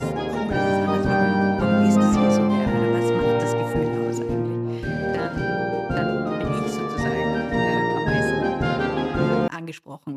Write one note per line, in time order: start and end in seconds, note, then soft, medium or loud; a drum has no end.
0.00 0.42 D#2 loud
0.00 0.13 F2 loud
0.00 0.47 D3 medium
0.00 0.47 G#3 medium
0.14 0.31 G#2 medium
0.14 0.22 A#3 medium
0.14 0.22 D4 medium
0.14 0.22 G#4 medium
0.14 0.24 G#4 loud
0.14 0.34 G#5 loud
0.14 snare medium
0.33 0.41 A#2 loud
0.33 0.40 A#3 medium
0.33 0.40 D4 medium
0.33 0.41 G#4 medium
0.33 0.42 A#4 loud
0.33 0.51 A#5 loud
0.33 snare medium
0.50 0.99 G2 loud
0.50 1.02 D#3 loud
0.50 0.84 G3 loud
0.50 1.02 G3 loud
0.50 1.02 A#3 loud
0.50 1.02 D#4 loud
0.50 1.02 G4 loud
0.50 0.85 G5 loud
0.50 0.85 G6 loud
0.50 concert bass drum medium
0.50 snare medium
0.50 crash soft
0.87 0.96 D#3 loud
0.87 0.96 D#5 loud
0.87 1.04 D#6 loud
1.04 1.53 G2 loud
1.04 1.56 D#3 loud
1.04 1.55 G3 loud
1.04 1.56 G3 loud
1.04 1.56 A#3 medium
1.04 1.56 D#4 medium
1.04 1.56 G4 medium
1.04 1.56 G5 loud
1.04 1.61 G6 loud
1.04 concert bass drum medium
1.04 snare medium
1.40 snare medium
1.58 2.07 G#2 loud
1.58 2.67 F3 loud
1.58 1.97 F3 loud
1.58 2.67 C4 loud
1.58 2.66 F4 loud
1.58 2.68 C5 loud
1.58 1.95 F5 loud
1.58 1.95 F6 loud
1.58 concert bass drum medium
1.58 snare medium
1.77 snare medium
1.95 2.15 D#3 loud
1.95 2.04 D#5 loud
1.95 2.12 D#6 loud
1.95 snare medium
2.12 2.61 G#2 loud
2.12 2.52 D3 loud
2.12 2.47 D5 loud
2.12 2.47 D6 loud
2.12 concert bass drum medium
2.12 snare medium
2.30 snare medium
2.48 2.69 C3 loud
2.48 2.66 C5 loud
2.48 2.65 C6 loud
2.48 snare medium
2.66 3.15 A#2 loud
2.66 4.65 A#2 loud
2.66 3.15 F3 medium
2.66 4.61 D4 loud
2.66 3.15 D4 medium
2.66 4.61 F4 loud
2.66 4.65 A#4 loud
2.66 4.61 A#4 loud
2.66 4.61 A#5 loud
2.66 concert bass drum medium
2.66 snare medium
2.66 crash soft
3.20 3.68 A#2 medium
3.20 3.54 G3 loud
3.20 concert bass drum medium
3.20 snare medium
3.57 3.75 F3 medium
3.57 snare medium
3.74 4.22 A#2 medium
3.74 4.12 G3 loud
3.74 concert bass drum medium
3.74 snare medium
4.28 4.77 A#2 medium
4.28 4.62 F3 medium
4.28 concert bass drum medium
4.28 snare medium
4.65 4.82 D#3 medium
4.81 5.24 D#2 loud
4.81 5.86 G3 medium
4.81 5.17 G3 loud
4.81 6.94 A#3 medium
4.81 5.17 G5 loud
4.81 5.16 G6 loud
4.81 concert bass drum medium
4.81 snare medium
4.81 crash medium
5.01 5.07 A#3 medium
5.01 5.07 D#4 medium
5.01 5.07 A#4 medium
5.17 5.28 F3 loud
5.17 5.25 A#3 medium
5.17 5.25 D#4 medium
5.17 5.25 A#4 medium
5.17 5.27 F5 loud
5.17 5.35 F6 loud
5.36 5.82 A#1 medium
5.36 5.88 G3 loud
5.36 5.87 G5 loud
5.36 5.87 G6 loud
5.36 concert bass drum medium
5.36 snare medium
5.54 5.60 A#3 medium
5.54 5.61 D#4 medium
5.54 5.61 A#4 medium
5.72 5.79 A#3 medium
5.72 5.79 D#4 medium
5.72 5.79 A#4 medium
5.72 snare medium
5.89 6.36 D2 loud
5.89 6.24 F3 loud
5.89 6.99 G#3 loud
5.89 6.28 F5 loud
5.89 6.27 F6 loud
5.89 concert bass drum medium
5.89 snare medium
6.08 6.15 A#3 medium
6.08 6.15 F4 medium
6.08 6.15 G#4 medium
6.08 snare medium
6.26 6.43 D#3 loud
6.26 6.33 A#3 medium
6.26 6.33 F4 medium
6.26 6.33 G#4 medium
6.26 6.44 D#5 loud
6.26 6.44 D#6 loud
6.26 snare medium
6.42 6.90 D2 loud
6.42 6.98 D3 loud
6.42 6.99 D5 loud
6.42 6.95 D6 loud
6.42 concert bass drum medium
6.42 snare medium
6.62 6.70 A#3 medium
6.62 6.70 F4 medium
6.62 6.69 G#4 medium
6.62 snare medium
6.80 6.88 A#3 medium
6.80 6.88 F4 medium
6.80 6.88 G#4 medium
6.80 snare medium
6.97 7.43 D#2 loud
6.97 8.03 G3 loud
6.97 8.02 A#3 loud
6.97 7.33 A#3 loud
6.97 7.35 A#5 loud
6.97 7.31 A#6 loud
6.97 concert bass drum medium
6.97 snare medium
6.97 crash soft
7.17 7.23 A#3 medium
7.17 7.23 D#4 medium
7.17 7.23 G4 medium
7.34 7.42 G3 loud
7.34 7.41 A#3 medium
7.34 7.41 D#4 medium
7.34 7.41 G4 medium
7.34 7.53 G5 loud
7.34 7.40 G6 loud
7.51 7.97 A#1 loud
7.51 8.07 A#3 loud
7.51 8.03 A#5 loud
7.51 8.02 A#6 loud
7.51 concert bass drum medium
7.51 snare medium
7.71 7.78 A#3 medium
7.71 7.78 D#4 medium
7.71 7.78 G4 medium
7.89 7.96 A#3 medium
7.89 7.95 D#4 medium
7.89 7.96 G4 medium
7.89 snare medium
8.05 8.51 D#2 loud
8.05 9.48 F3 loud
8.05 8.41 G#3 loud
8.05 9.15 C4 loud
8.05 8.40 G#5 loud
8.05 8.40 G#6 loud
8.05 concert bass drum loud
8.05 snare medium
8.24 8.31 C4 medium
8.24 8.31 F4 medium
8.24 8.31 G#4 medium
8.24 snare medium
8.42 8.50 G3 loud
8.42 8.49 C4 medium
8.42 8.49 F4 medium
8.42 8.49 G#4 medium
8.42 8.51 G5 loud
8.42 8.48 G6 loud
8.42 snare medium
8.59 9.05 D#2 loud
8.59 8.68 F2 loud
8.59 8.78 F4 loud
8.59 8.78 F5 loud
8.59 concert bass drum medium
8.59 snare medium
8.78 8.96 G2 loud
8.78 8.85 C4 loud
8.78 8.85 F4 loud
8.78 8.96 G4 loud
8.78 8.85 G#4 medium
8.78 8.86 G5 loud
8.78 snare medium
8.95 9.06 G#2 loud
8.95 9.03 C4 loud
8.95 9.02 F4 loud
8.95 9.02 G#4 loud
8.95 9.15 G#4 loud
8.95 9.02 G#5 loud
8.95 snare medium
9.14 9.48 D2 loud
9.14 9.48 F3 loud
9.14 9.48 A#3 loud
9.14 9.48 F5 loud
9.14 9.48 F6 loud
9.14 concert bass drum loud
9.14 snare medium
9.14 crash soft
9.32 9.39 A#3 medium
9.32 9.39 F4 loud
9.32 9.39 A#4 loud